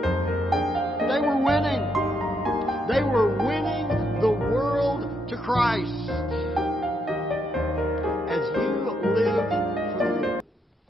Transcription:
\new Staff \with { instrumentName = "Grand piano" } { \time 3/4 \key ees \major \tempo 4 = 122 << { c''8 bes'8 g''8 f''8 ees''8 d''8 | f''8 ees''8 c'''8 bes''8 aes''8 g''8 | c''8 bes'8 g''8 f''8 d''8 c''8 | bes'2 r4 |
c''8 bes'8 g''8 f''8 ees''8 d''8 | c''8 bes'8 aes'8 bes'8 c''4 | bes'8 aes'16 d''16 f''8 ees''8 d''8 c''8 | } \\ { f,4 <d' aes'>4 <bes d' aes'>4 | g,,4 <ees' g'>4 <bes ees' g'>4 | aes,,4 <ees' f'>4 <a,, f ees' f'>4 | bes,,4 <ees' f'>4 <bes,, f d' f'>4 |
ees,4 <ees' g'>4 <ees ees' g'>4 | ees,4 <ees' g'>4 <aes ees' g'>4 | aes,4 <d' f'>4 <bes d' f'>4 | } >> }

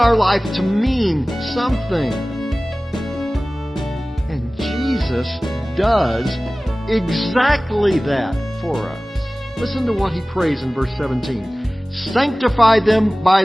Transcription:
<<
  \new Staff \with { instrumentName = "Fiddle" } { \time 4/4 \key a \major \tempo 4 = 145 b'8 b'8 b'4 r4 fis''4 | e''8 e''8 cis''8 cis''8 e''8 cis''8 cis''4 | a'4 a'4 r4 fis''4 | e''8 e''8 cis''8 cis''16 e''16 fis''4 e''4 |
a'2. r4 | cis''4 cis''2. | b'4 gis'4 gis'4. r8 | r1 | }
  \new Staff \with { instrumentName = "Honky-tonk piano" } { \time 4/4 \key a \major << { r1 | r1 | r1 | r1 |
r2 \tuplet 3/2 { r8. a''16 fis''8 } e''4 | r1 | r1 | r1 | } \\ { r1 | <e' a' cis''>2. <e' a' cis''>4 | <fis' a' d''>2. <fis' a' d''>4 | <e' gis' b'>2.~ <e' gis' b'>8 <e' gis' b'>8 |
<e' a' cis''>1 | r1 | r1 | r1 | } >> }
  \new Staff \with { instrumentName = "Steel-string acoustic guitar" } { \time 4/4 \key a \major << { r4 <e a cis' e'>8 <cis' e'>8 r4 <e a cis' e'>8 <cis' e'>8 | r4 <e a cis' e'>8 <cis' e'>8 r4 <e a cis' e'>8 <cis' e'>8 | r4 <d a d' fis'>8 <d' fis'>8 r4 <d a d' fis'>4 | r4 <e gis b e'>8 <b e'>8 r4 <e gis b e'>8 <b e'>8 |
r4 <e a cis' e'>8 <cis' e'>8 r4 <e a cis' e'>8 <cis' e'>8 | r4 <e a cis' e'>4 r4 <e a cis' e'>4 | r4 <e gis b e'>4 r4 <e gis b e'>8 <b e'>8 | r4 <fis a cis' fis'>8 <cis' fis'>8 r4 <fis a cis' fis'>8 <cis' fis'>8 | } \\ { a,2 e,2 | a,2 e,2 | d2 a,2 | e,2 b,2 |
a,2 e,2 | a,2 e,2 | e,2 b,2 | fis,2 cis2 | } >> }
  \new Staff \with { instrumentName = "Fingered electric bass" } { \clef bass \time 4/4 \key a \major a,,2 e,,2 | a,,2 e,,2 | d,4 b,,4 cis,4 d,4 | e,4 d,4 cis,4 b,,4 |
a,,2 e,,2 | a,,2 gis,,4 fis,,4 | e,,2 b,,2 | fis,,2 gis,,4 fis,,4 | }
  \new DrumStaff \with { instrumentName = "Drums" } \drummode { \time 4/4 <hho bd>4 <hho sn>4 <hho bd>4 <hho sn>4 | <hho bd>4 <hho sn>4 <hho bd>4 <hho sn>4 | <hho bd>4 <hho sn>4 <hho bd>4 <hho sn>4 | <hho bd>4 <hho sn>4 <hho bd>4 <hho sn>4 |
<hho bd>4 <hho sn>4 <hho bd>4 <hho sn>4 | <hh bd>8 hh8 <hh sn>8 hh8 <hh bd>8 hh8 <hh sn>8 hh8 | <hh bd>8 hh8 <hh sn>8 hh8 <hh bd>8 hh8 <hh sn>8 hh8 | <hh bd>8 hh8 <hh sn>8 hh8 <hh bd>8 hh8 <hh sn>8 hh8 | }
>>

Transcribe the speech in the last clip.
our life to mean something. And Jesus does exactly that for us. Listen to what he prays in verse 17. Sanctify them by